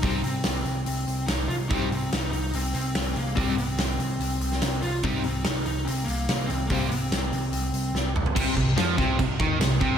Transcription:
<<
  \new Staff \with { instrumentName = "Lead electric guitar" } { \time 4/4 \key c \minor \tempo 4 = 144 ees'8 c'2~ c'8 ees'8 f'8 | ees'8 c'8 ees'8 ees'8 c'8 c'4 bes8 | c'8 c'2. f'8 | ees'8 c'8 ees'8 ees'8 c'8 bes4 c'8 |
bes8 c'2. r8 | r1 | }
  \new Staff \with { instrumentName = "Distorted electric guitar" } { \clef bass \time 4/4 \key c \minor <c g c'>8 r2. r8 | <c g c'>8 r2. r8 | <c g c'>8 r2. r8 | <c g c'>8 r2. r8 |
<c g c'>8 r2. r8 | c8 c8 f8 c8 c8 ees8 c8 c8 | }
  \new Staff \with { instrumentName = "Overdriven electric guitar" } { \clef bass \time 4/4 \key c \minor <c g c'>8 r2. r8 | <c g c'>8 r2. r8 | <c g c'>8 r2. r8 | <c g c'>8 r2. r8 |
<c g c'>8 r2. r8 | c8 c8 f8 c8 c8 ees8 c8 c8 | }
  \new Staff \with { instrumentName = "Distorted electric guitar" } { \clef bass \time 4/4 \key c \minor r1 | r1 | r1 | r1 |
r1 | c8 c8 f8 c8 c8 ees8 c8 c8 | }
  \new Staff \with { instrumentName = "Picked electric bass" } { \clef bass \time 4/4 \key c \minor c,8 c,8 c,8 c,8 c,8 c,8 c,8 c,8 | c,8 c,8 c,8 c,8 c,8 c,8 c,8 c,8 | c,8 c,8 c,8 c,8 c,8 c,8 c,8 c,8 | c,8 c,8 c,8 c,8 c,8 c,8 c,8 c,8 |
c,8 c,8 c,8 c,8 c,8 c,8 c,8 c,8 | c,8 c,8 f,8 c,8 c,8 ees,8 c,8 c,8 | }
  \new DrumStaff \with { instrumentName = "Drums" } \drummode { \time 4/4 <hho bd>8 hho8 <hho sn>8 hho8 hho8 hho8 <hho sn>8 hho8 | <hho bd>8 hho8 <hho sn>8 hho8 hho8 hho8 <hho sn>8 hho8 | <hho bd>8 hho8 <hho sn>8 hho8 hho8 hho16 sn16 <hho sn>8 hho8 | <hho bd>8 hho8 <hho sn>8 hho8 hho8 hho8 <hho sn>8 hho8 |
<hho bd>8 hho8 <hho sn>8 hho8 hho8 hho8 sn8 toml16 tomfh16 | <cymc bd>8 bd8 <cymc sn>8 <bd sn>8 <cymc bd>8 bd8 <cymc sn>8 bd8 | }
>>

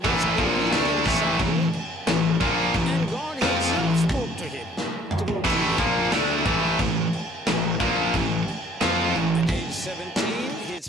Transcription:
<<
  \new Staff \with { instrumentName = "Distorted electric guitar" } { \clef bass \time 4/4 \key a \minor \tempo 4 = 89 <a, e a>8 <bes, f bes>8 <d a d'>8 <a, e a>8 <a, e>8 r8 <a, e>8 <bes, f bes>8 | <a, e>8 r8 <f c' f'>8 <a, e>8 r2 | <a, e a>8 <bes, f bes>8 <d a d'>8 <a, e a>8 <a, e>8 r8 <a, e>8 <bes, f bes>8 | <a, e>8 r8 <f c' f'>8 <a, e>8 r2 | }
  \new Staff \with { instrumentName = "Distorted electric guitar" } { \clef bass \time 4/4 \key a \minor <a, e a>8 <bes, f bes>8 <d a d'>8 <a, e a>8 <a, e>8 r8 <a, e>8 <bes, f bes>8 | <a, e>8 r8 <f c' f'>8 <a, e>8 r2 | <a, e a>8 <bes, f bes>8 <d a d'>8 <a, e a>8 <a, e>8 r8 <a, e>8 <bes, f bes>8 | <a, e>8 r8 <f c' f'>8 <a, e>8 r2 | }
  \new Staff \with { instrumentName = "Picked electric bass" } { \clef bass \time 4/4 \key a \minor a,,8 bes,,8 d,8 a,,8 a,,8 r8 a,,8 bes,,8 | a,,8 r8 f,8 a,,8 r2 | a,,8 bes,,8 d,8 a,,8 a,,8 r8 a,,8 bes,,8 | a,,8 r8 f,8 a,,8 r2 | }
  \new DrumStaff \with { instrumentName = "Drums" } \drummode { \time 4/4 <cymc bd>8 <cymc bd>8 <cymc sn>8 <cymc bd>8 <cymc bd>8 cymc8 <cymc sn>8 <cymc bd>8 | <cymc bd>8 cymc8 <cymc sn>8 cymc8 <cymc bd>8 cymc8 sn8 toml16 tomfh16 | <cymc bd>8 <cymc bd>8 <cymc sn>8 <cymc bd>8 <cymc bd>8 cymc8 <cymc sn>8 <cymc bd>8 | <cymc bd>8 cymc8 <cymc sn>8 cymc8 <cymc bd>8 cymc8 <cymc sn>8 cymc8 | }
>>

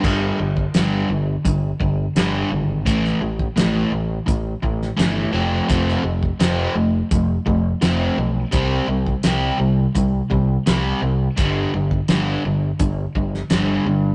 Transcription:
<<
  \new Staff \with { instrumentName = "Overdriven electric guitar" } { \clef bass \time 4/4 \key g \mixolydian \tempo 4 = 85 <g, d g>8 <g, d>8 <g, d g>8 <g, d>8 <g, d>8 <g, d>8 <g, d g>8 <g, d>8 | <a, e a>8 <a, e>8 <a, e a>8 <a, e>8 <a, e>8 <a, e>8 <a, e a>8 <f a c'>8 | <f a c'>8 <f a>8 <f a c'>8 <f a>8 <f a>8 <f a>8 <f a c'>8 <f a>8 | <c g c'>8 <c g>8 <c g c'>8 <c g>8 <c g>8 <c g>8 <c g c'>8 <c g>8 |
<g, d g>8 <g, d>8 <g, d g>8 <g, d>8 <g, d>8 <g, d>8 <g, d g>8 <g, d>8 | }
  \new Staff \with { instrumentName = "Fingered electric bass" } { \clef bass \time 4/4 \key g \mixolydian g,,8 g,,8 g,,8 g,,8 g,,8 g,,8 g,,8 gis,,8 | a,,8 a,,8 a,,8 a,,8 a,,8 a,,8 g,,8 f,,8 | f,,8 f,,8 f,,8 f,,8 f,,8 f,,8 f,,8 b,,8 | c,8 c,8 c,8 c,8 c,8 c,8 c,8 c,8 |
g,,8 g,,8 g,,8 g,,8 g,,8 g,,8 g,,8 g,8 | }
  \new DrumStaff \with { instrumentName = "Drums" } \drummode { \time 4/4 <cymc bd>8. bd16 <hh sn>4 <hh bd>8 bd8 <hh sn>4 | <hh bd>16 sn8 bd16 <hh sn>4 <hh bd>8 bd16 sn16 <hh sn>4 | <hh bd>16 sn8 bd16 <hh sn>4 <hh bd>8 bd8 <hh sn>4 | <hh bd>8. bd16 <hh sn>4 <hh bd>8 bd8 <hh sn>4 |
<hh bd>8. bd16 <hh sn>4 <hh bd>8 bd16 sn16 <hh sn>4 | }
>>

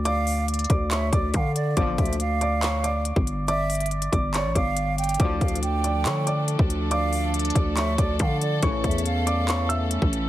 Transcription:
<<
  \new Staff \with { instrumentName = "Grand piano" } { \time 4/4 \key d \minor \tempo 4 = 140 <d'' d'''>4. <d'' d'''>8 <cis'' cis'''>8 <d'' d'''>4. | <d'' d'''>4. <d'' d'''>8 <cis'' cis'''>8 <d'' d'''>4. | <d'' d'''>4. <d'' d'''>8 <cis'' cis'''>8 <d'' d'''>4. | <d'' d'''>4. <d'' d'''>8 <cis'' cis'''>8 <d'' d'''>4. |
<d'' d'''>4. <d'' d'''>8 <cis'' cis'''>8 <d'' d'''>4. | <cis'' cis'''>4. <d'' d'''>8 <cis'' cis'''>8 <e'' e'''>4. | }
  \new Staff \with { instrumentName = "Flute" } { \time 4/4 \key d \minor f''4 r4 e''8 d''8 f''8 d''8 | r8 e''8 f''2 r4 | e''4 r4 d''8 f''4 g''8 | r8 f''8 g''2 r4 |
f''4 r4 e''8 d''8 f''8 d''8 | r8 e''8 f''2 r4 | }
  \new Staff \with { instrumentName = "String section" } { \time 4/4 \key d \minor << { r1 | r1 | r1 | a'1~ |
a'1~ | a'1 | } \\ { r1 | r1 | r1 | <f a d'>1~ |
<f a d'>1 | <e a cis'>1 | } >> }
  \new Staff \with { instrumentName = "Brass ensemble" } { \clef bass \time 4/4 \key d \minor r1 | <bes, d f>4 r2. | r1 | <a, d f>4 r2. |
r1 | <a, cis e>4 r2. | }
  \new Staff \with { instrumentName = "808-style bass" } { \clef bass \time 4/4 \key d \minor d,4. d,4 d,8 d4 | g,,8 d,2~ d,8. g,,8.~ | g,,4. g,,8. a,,16 g,,4. | d,8 d,4. d4~ d16 d,8.~ |
d,4. d,4 d,8 d4 | a,,8 e,2~ e,8. a,,8. | }
  \new DrumStaff \with { instrumentName = "Drums" } \drummode { \time 4/4 hh8 hho8 hh32 hh32 hh32 hh32 <hh bd>8 <hc hh>8 <hh bd>8 <hh bd>8 hh8 | \tuplet 3/2 { <hh bd>16 r16 r16 <hh bd>16 hh16 hh16 } hh8 hh8 <hc hh>8 hh8 hh16 bd16 hh8 | hh8 <hh hho>32 hh32 hh32 hh32 hh16 hh16 <hh bd>8 <hc hh>8 <hh bd>8 hh8 hh32 hh32 hh32 hh32 | \tuplet 3/2 { <hh bd>16 r16 r16 <hh bd>16 hh16 hh16 } hh8 hh8 <hc hh>8 hh8 hh16 bd16 hh8 |
hh8 hho8 hh32 hh32 hh32 hh32 <hh bd>8 <hc hh>8 <hh bd>8 <hh bd>8 hh8 | \tuplet 3/2 { <hh bd>16 r16 r16 <hh bd>16 hh16 hh16 } hh8 hh8 <hc hh>8 hh8 hh16 bd16 hh8 | }
>>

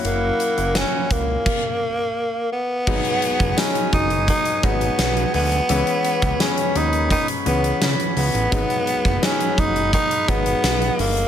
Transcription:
<<
  \new Staff \with { instrumentName = "Woodwind section" } { \time 4/4 \key gis \minor \tempo 4 = 85 <e' ais' fis''>2 r2 | <fis' b' gis''>1 | <cis' cis'' b''>1 | <gis' fis'' b''>1 | }
  \new Staff \with { instrumentName = "Tenor saxophone" } { \time 4/4 \key gis \minor ais4 cis'8 ais2 b8~ | b4 cis'8 dis'8 dis'8 b4 b8~ | b4 cis'8 dis'8 dis'8 b8 r8 b8~ | b4 cis'8 dis'8 dis'8 b4 ais8 | }
  \new Staff \with { instrumentName = "Grand piano" } { \time 4/4 \key gis \minor <fis ais cis' e'>4 r2. | <fis gis b dis'>4 <fis gis b dis'>4~ <fis gis b dis'>16 r16 <fis gis b dis'>4~ <fis gis b dis'>16 r16 | <e gis b cis'>4 <cis gis b cis'>4~ <cis gis b cis'>16 r16 <e gis b cis'>4~ <e gis b cis'>16 r16 | <fis gis b dis'>4 <fis gis b dis'>4~ <fis gis b dis'>16 r16 <fis gis b dis'>4~ <fis gis b dis'>16 r16 | }
  \new Staff \with { instrumentName = "Analog synth bass" } { \clef bass \time 4/4 \key gis \minor fis,,8 r16 fis,,8 r16 cis,8 r2 | gis,,16 r8 fis,,16 r8 fis,,8. r16 gis,,8 b,,8 d,8 | cis,16 r8 cis,16 r8 dis,8. r16 cis,8 cis16 r16 cis,16 a,,16 | gis,,16 r8 fis,,16 r8 fis,,8. r16 gis,,8 b,,8 g,,8 | }
  \new DrumStaff \with { instrumentName = "Drums" } \drummode { \time 4/4 hh8 hh16 hh16 <hh sn>8 <hh bd>8 <cymc bd>4 r4 | <cymc bd>16 hh16 hh16 <hh bd>16 <hh sn tamb>16 hh16 <hh bd>16 hh16 <hh bd>16 hh16 <hh bd>16 hh16 <hh sn tamb>16 hh16 hho16 hh16 | hh16 hh16 hh16 <hh bd>16 <hh sn tamb>16 hh16 hh16 hh16 <hh bd>16 hh16 hh16 hh16 <hh sn tamb>16 hh16 hho16 hh16 | <hh bd>16 hh16 hh16 <hh bd>16 <hh sn tamb>16 hh16 <hh bd>16 hh16 <hh bd>16 hh16 <hh bd>16 hh16 <hh sn tamb>16 hh16 hho16 hh16 | }
>>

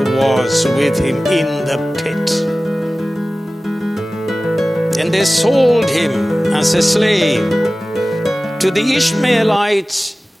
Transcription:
\new Staff \with { instrumentName = "Nylon-string guitar" } { \time 3/4 \key a \major \tempo 4 = 96 << { a'16 cis''16 b'8 cis''4 d''4 | b'2~ b'8 r8 | a'8 b'8 cis''4 e''4 | cis''4 b'4~ b'16 d''16 cis''16 b'16 |
a'8 b'8 cis''4 b'4 | } \\ { a,16 a16 <a e'>16 e16 a16 e16 <a e'>16 a16 d16 a16 <a fis'>16 d'16 | e16 gis16 <gis e'>16 e'16 gis16 e'16 <gis e'>16 gis8 e'16 <gis e'>16 gis16 | a,16 a16 <a e'>16 e16 a16 e16 <a e'>16 a8 e16 <a e'>16 a16 | a,16 gis16 <gis e'>16 e16 gis16 e16 <gis e'>16 gis8 e16 <gis e'>16 gis16 |
a,16 a16 <a e'>16 e16 d16 a16 <a fis'>16 d'16 e16 gis16 <gis cis'>16 cis'16 | } >> }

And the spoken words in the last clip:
was with him in the pit. And they sold him as a slave to the Ishmaelites